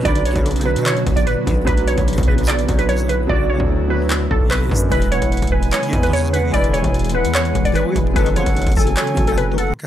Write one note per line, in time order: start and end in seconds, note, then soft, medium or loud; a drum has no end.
0.00 4.88 D3 medium
0.00 0.03 F#3 loud
0.00 4.88 F#3 medium
0.00 0.29 F#3 medium
0.00 8.12 B3 medium
0.00 0.05 D4 medium
0.00 1.64 F#4 loud
0.00 0.07 B4 loud
0.05 0.34 B1 loud
0.05 0.31 D4 medium
0.05 0.32 B4 loud
0.05 0.24 D5 loud
0.05 kick loud
0.05 closed hi-hat medium
0.15 closed hi-hat medium
0.25 0.44 C#5 medium
0.25 closed hi-hat medium
0.33 0.78 B1 loud
0.33 0.60 F#3 medium
0.33 0.61 D4 medium
0.33 kick medium
0.33 closed hi-hat medium
0.38 0.62 B4 medium
0.46 closed hi-hat medium
0.51 closed hi-hat medium
0.56 closed hi-hat medium
0.61 1.33 F#3 medium
0.61 closed hi-hat medium
0.66 1.34 D4 medium
0.66 0.84 B4 medium
0.66 1.35 B4 medium
0.76 1.05 B2 loud
0.76 closed hi-hat medium
0.86 1.15 C#5 medium
0.86 clap loud
0.86 closed hi-hat medium
0.97 closed hi-hat soft
1.06 1.26 B1 loud
1.06 kick loud
1.06 closed hi-hat medium
1.16 1.26 D5 medium
1.16 kick medium
1.16 closed hi-hat medium
1.27 1.65 B4 medium
1.27 closed hi-hat medium
1.44 1.66 B1 loud
1.44 1.63 F#3 medium
1.44 1.64 D4 medium
1.44 kick loud
1.44 closed hi-hat medium
1.49 1.65 B4 medium
1.65 1.96 B1 loud
1.65 1.91 F#3 loud
1.65 1.93 D4 medium
1.65 4.88 E4 loud
1.65 1.86 B4 loud
1.65 kick loud
1.65 closed hi-hat medium
1.69 1.94 B4 loud
1.77 closed hi-hat medium
1.88 2.06 C#5 medium
1.88 closed hi-hat medium
1.95 2.17 B1 loud
1.95 2.30 F#3 medium
1.95 2.32 D4 medium
1.95 kick medium
1.95 closed hi-hat medium
2.00 2.33 B4 medium
2.08 closed hi-hat medium
2.13 closed hi-hat medium
2.18 2.67 B1 loud
2.18 kick loud
2.18 closed hi-hat medium
2.23 closed hi-hat medium
2.28 2.47 B4 medium
2.28 kick loud
2.36 2.63 F#3 medium
2.36 2.64 D4 medium
2.36 closed hi-hat medium
2.41 2.65 B4 medium
2.48 2.77 D5 medium
2.48 clap loud
2.48 closed hi-hat medium
2.59 closed hi-hat soft
2.66 3.27 B1 loud
2.66 3.18 F#3 medium
2.66 3.19 D4 medium
2.66 kick loud
2.66 closed hi-hat medium
2.71 3.21 C#5 medium
2.79 2.88 B4 medium
2.79 closed hi-hat medium
2.89 3.08 C#5 medium
2.89 closed hi-hat medium
3.09 3.28 B4 medium
3.09 closed hi-hat medium
3.27 3.59 B1 loud
3.27 3.54 F#3 loud
3.27 3.55 D4 medium
3.27 3.48 D5 loud
3.27 kick loud
3.32 3.56 F#4 loud
3.50 3.68 C#5 medium
3.58 4.28 D2 loud
3.58 3.84 F#3 medium
3.58 3.85 D4 medium
3.58 kick medium
3.62 3.86 A4 medium
3.88 4.57 F#3 medium
3.88 4.58 D4 medium
3.88 4.09 B4 medium
3.93 4.59 C#5 medium
4.10 clap loud
4.31 4.70 B1 loud
4.31 4.50 A4 medium
4.31 kick loud
4.41 kick medium
4.51 4.89 B4 medium
4.51 clap loud
4.69 4.91 F#2 loud
4.69 4.87 F#3 medium
4.69 4.88 D4 medium
4.69 kick loud
4.74 4.89 B4 medium
4.89 5.21 E1 loud
4.89 8.13 E3 medium
4.89 5.16 G#3 medium
4.89 8.13 G#3 medium
4.89 5.17 E4 medium
4.89 8.13 G#4 medium
4.89 5.10 B4 loud
4.89 kick loud
4.89 closed hi-hat medium
4.94 5.18 B4 loud
5.02 closed hi-hat medium
5.12 5.30 C#5 medium
5.12 5.50 F#5 medium
5.12 closed hi-hat medium
5.20 5.41 E1 loud
5.20 5.55 G#3 medium
5.20 5.56 E4 medium
5.20 kick medium
5.20 closed hi-hat medium
5.24 5.57 B4 medium
5.32 closed hi-hat medium
5.37 closed hi-hat medium
5.42 5.71 E1 loud
5.42 kick loud
5.42 closed hi-hat medium
5.47 closed hi-hat medium
5.52 5.71 B4 medium
5.52 6.30 G#5 medium
5.52 kick loud
5.60 5.87 G#3 medium
5.60 5.88 E4 medium
5.60 closed hi-hat medium
5.65 5.89 B4 medium
5.72 6.01 C#5 medium
5.72 clap loud
5.72 closed hi-hat medium
5.83 closed hi-hat soft
5.91 6.51 E2 loud
5.91 6.43 G#3 medium
5.91 6.44 E4 medium
5.91 kick loud
5.91 closed hi-hat medium
5.95 6.45 B4 medium
6.03 6.13 B4 medium
6.03 closed hi-hat medium
6.13 6.32 C#5 medium
6.13 closed hi-hat medium
6.33 6.52 B4 medium
6.33 6.53 F#5 medium
6.33 closed hi-hat medium
6.51 6.83 E1 loud
6.51 6.78 G#3 loud
6.51 6.79 E4 medium
6.51 6.72 D5 loud
6.51 kick loud
6.51 closed hi-hat medium
6.56 6.80 B4 loud
6.64 closed hi-hat medium
6.74 6.92 C#5 medium
6.74 7.12 G#5 medium
6.74 closed hi-hat medium
6.82 7.26 E1 loud
6.82 7.09 G#3 medium
6.82 7.10 E4 medium
6.82 kick medium
6.82 closed hi-hat medium
6.87 7.11 B4 medium
6.94 closed hi-hat medium
6.99 closed hi-hat medium
7.04 closed hi-hat medium
7.09 7.81 G#3 medium
7.09 closed hi-hat medium
7.15 7.82 E4 medium
7.15 7.33 B4 medium
7.15 7.84 B4 medium
7.15 7.72 F#5 medium
7.25 7.54 E2 loud
7.25 closed hi-hat medium
7.35 7.64 C#5 medium
7.35 clap loud
7.35 closed hi-hat medium
7.45 closed hi-hat soft
7.55 7.75 E1 loud
7.55 kick loud
7.55 closed hi-hat medium
7.65 7.75 D5 medium
7.65 kick medium
7.65 closed hi-hat medium
7.75 8.13 B4 medium
7.75 closed hi-hat medium
7.93 8.15 E1 loud
7.93 8.11 G#3 medium
7.93 8.12 E4 medium
7.93 kick loud
7.93 closed hi-hat medium
7.98 8.14 B4 medium
8.14 8.45 F#1 loud
8.14 9.74 C#3 medium
8.14 8.40 F#3 medium
8.14 9.74 F#3 medium
8.14 9.74 A3 medium
8.14 8.41 C#4 medium
8.14 9.74 F#4 loud
8.14 8.35 B4 loud
8.14 kick loud
8.14 closed hi-hat medium
8.18 8.43 A4 loud
8.26 closed hi-hat medium
8.36 8.55 C#5 medium
8.36 8.74 F#5 medium
8.36 closed hi-hat medium
8.44 8.66 F#1 loud
8.44 8.79 F#3 medium
8.44 8.80 C#4 medium
8.44 kick medium
8.44 closed hi-hat medium
8.48 8.81 A4 medium
8.56 closed hi-hat medium
8.62 closed hi-hat medium
8.67 8.76 F#1 loud
8.67 kick loud
8.67 closed hi-hat medium
8.72 closed hi-hat medium
8.77 8.96 F#1 loud
8.77 8.96 A4 medium
8.77 9.54 G#5 medium
8.77 kick loud
8.85 9.11 F#3 medium
8.85 9.12 C#4 medium
8.85 closed hi-hat medium
8.89 9.14 A4 medium
8.97 9.26 C#5 medium
8.97 clap loud
8.97 closed hi-hat loud
9.07 closed hi-hat soft
9.15 9.74 F#1 loud
9.15 9.67 F#3 medium
9.15 9.68 C#4 medium
9.15 kick loud
9.15 closed hi-hat medium
9.19 9.69 A4 medium
9.27 9.37 A4 medium
9.27 closed hi-hat medium
9.38 9.56 B4 medium
9.38 closed hi-hat medium
9.58 9.74 A4 medium
9.58 9.74 F#5 medium
9.58 closed hi-hat medium